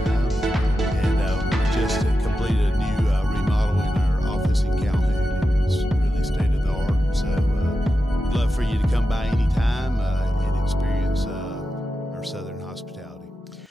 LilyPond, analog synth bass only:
\new Staff \with { instrumentName = "Analog synth bass" } { \clef bass \time 4/4 \key fis \minor \tempo 4 = 123 r8 fis,,16 fis,,16 r16 fis,,16 fis,,16 fis,,16 r8 fis,,16 fis,,16 r16 fis,,16 fis,,16 fis,,16 | r8 fis,,16 fis,,16 r16 fis,,16 fis,,16 fis,,16 r8 fis,,16 fis,,16 r16 fis,,16 fis,16 fis,,16 | r8 fis,,16 fis,,16 r16 fis,,16 fis,,16 fis,,16 r8 fis,,16 fis,,16 r16 fis,,16 fis,16 fis,,16 | r8 e,,16 e,,16 r16 e,,16 e,,16 e,,16 r8 e,,16 e,,16 r16 e,,16 e,16 e,,16 |
r8 e,,16 e,,16 r16 e,,16 e,,16 e,,16 r8 e,,16 e,,16 r16 e,16 fis,,8~ | fis,,2. r4 | r1 | }